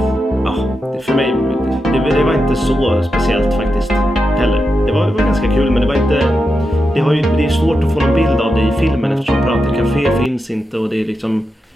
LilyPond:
<<
  \new Staff \with { instrumentName = "Analog polysynth" } { \time 4/4 \key c \lydian \tempo 4 = 117 <a c' e' a'>4. r8 <bes c' e' g'>4. <bes c' e' g'>8 | \key f \minor <aes c' f' aes' c''>2 <aes c' f' aes' c''>4. <aes c' f' aes' c''>8 | <aes c' ees' aes' c''>2 <aes c' ees' aes' c''>4. <aes c' ees' aes' c''>8 | <aes bes ees' aes' bes'>2 <aes bes ees' aes' bes'>4. <bes des' f' bes' des''>8~ |
<bes des' f' bes' des''>4. r8 <bes des' f' bes' ees''>4. <bes des' f' bes' des''>8 | }
  \new Staff \with { instrumentName = "Analog synth bass" } { \clef bass \time 4/4 \key c \lydian c,8 c,8 c,8 c8 c,8 c,8 c,8 g,,8 | \key f \minor f,,8 f,,8 f,,8 f,8 f,,8 f,,8 f,,8 g,,8 | aes,,8 aes,,8 aes,,8 aes,8 aes,,8 aes,,8 aes,,8 des,8 | ees,8 ees,8 ees,8 ees8 ees,8 ees,8 ees,8 des,8~ |
des,8 des,8 des,8 des8 des,8 des,8 des,8 g,,8 | }
>>